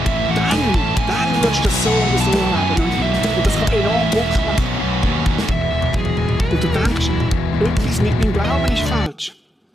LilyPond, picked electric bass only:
\new Staff \with { instrumentName = "Picked electric bass" } { \clef bass \time 4/4 \key b \mixolydian \tempo 4 = 132 a,,8 a,,8 e,,8 a,,8 a,,8 a,,8 cis,8 b,,8 | b,,8 b,,8 b,,8 fis,8 b,,8 b,,8 b,,8 gis,,8 | a,,8 a,,8 e,,8 cis,8 b,,8 b,,8 dis,4 | \key e \mixolydian e,,8 e,,8 e,,8 e,,8 e,,8 e,,8 e,,8 e,,8 |
e,,8 e,,8 e,,8 e,,8 e,,8 e,8 d,8 d,8 | }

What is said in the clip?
dann, dann würdest du das so und so erleben. Und, und das kann enorm Druck machen. Und du denkst, etwas mit meinem Glauben ist falsch.